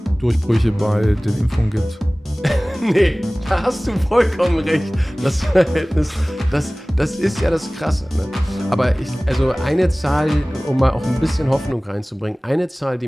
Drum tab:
HH |x-oxx-oxx-oxx-ox|x-oxx-oxx-oxx-ox|x-oxx-oxx-oxx-ox|x-oxx-oxx-oxx-ox|
CP |----x----x--x---|----x-------x---|----x----x--x---|-x--x-------x---|
BD |o---o---o--oo---|o---o---o---o---|o---o---o--oo---|o---o---o---o---|

HH |x-oxx-oxx-oxx-ox|x-oxx-oxx-oxx-ox|
CP |----x----x--x---|----x-------x---|
BD |o---o---o--oo---|o---o---o---o---|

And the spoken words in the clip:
Durchbrüche bei den Impfungen gibt. nee, da hast du vollkommen recht. Das Verhältnis, das, das ist ja das Krasse. Ne? Aber ich, also eine Zahl, um mal auch ein bisschen Hoffnung reinzubringen, eine Zahl, die